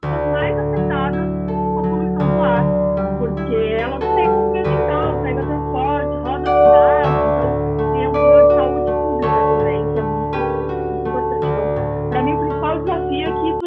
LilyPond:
<<
  \new Staff \with { instrumentName = "Harp" } { \time 4/4 \key d \major \tempo 4 = 54 r2. r8 <fis' a'>8 | <fis' b'>4. <d'' fis''>8 <cis'' e''>4 <b' d''>4 | <a' cis''>4 <g' b'>2. | }
  \new Staff \with { instrumentName = "Harp" } { \time 4/4 \key d \major \tuplet 3/2 { d,8 a,8 fis8 e'8 a'8 fis8 d,8 d8 g8 e'8 b'8 g8 } | \tuplet 3/2 { d,8 a,8 a8 d'8 fis'8 a8 d,8 a,8 a8 d'8 fis'8 a8 } | \tuplet 3/2 { d,8 a,8 a8 cis'8 fis'8 a8 d,8 a,8 a8 cis'8 fis'8 a8 } | }
>>